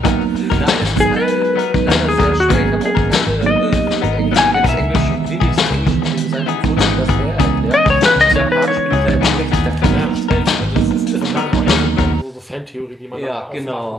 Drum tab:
HH |xxx-xxxxxxxxx-x-|x-x-x-x-x-x-xxxx|xxx-xxxxxxxxx-x-|x-x-x-x-x-x-xxxx|
SD |----oo------o---|----o----o--o---|----o--o----o---|----oo------o---|
BD |o--o--o----o--o-|o--o----o-----o-|o--o--o----o--o-|o--o--o----o--o-|

HH |xxx-xxxxxxxxx-x-|
SD |----o----o--o---|
BD |o--o--o----o--o-|